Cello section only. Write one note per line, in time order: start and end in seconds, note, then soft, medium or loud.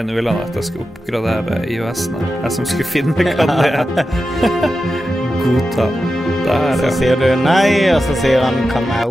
0.31 0.39 F2 soft
0.55 0.63 F2 soft
0.78 0.86 F2 soft
1.26 1.34 F2 soft
1.50 1.58 F2 soft
1.97 2.05 F2 soft
2.21 2.29 F2 medium
2.45 2.53 F2 soft
2.69 2.77 F2 soft
3.17 3.25 F2 medium
3.41 3.49 F2 soft
3.88 3.96 F2 soft
4.13 5.03 F4 medium
5.07 5.55 C4 medium
5.54 5.78 A#3 soft
5.78 5.90 G#3 medium
5.91 6.02 A#3 soft
6.02 6.95 C4 medium
6.96 7.90 C4 medium
7.92 8.87 A#3 medium
8.87 9.03 F4 medium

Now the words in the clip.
nå vil han at jeg skal oppgradere IOS-en her. Jeg som skulle finne hva det er. Godta. Der, Så ja. sier du nei, og så sier han 'kan jeg